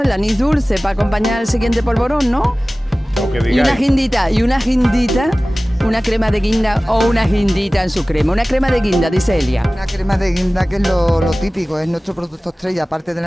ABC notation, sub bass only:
X:1
M:4/4
L:1/8
Q:"Swing 16ths" 1/4=125
K:Fm
V:1 name="Sub bass" clef=bass
F,,,3 E,,,2 z B,,,2 | F,,,3 E,,, A,,,3 z | F,,,3 E,,,2 z B,,,2 | F,,,3 E,,, A,,,3 z |
F,,,3 E,,,2 z B,,,2 | F,,,3 E,,, A,,,2 F,, E,,, |]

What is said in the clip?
El anís dulce para acompañar el siguiente polvorón, ¿no? Lo que Y una guindita, y una guindita, una crema de guinda o una guindita en su crema. Una crema de guinda, dice Elia. Una crema de guinda que es lo, lo típico, es nuestro producto estrella, aparte del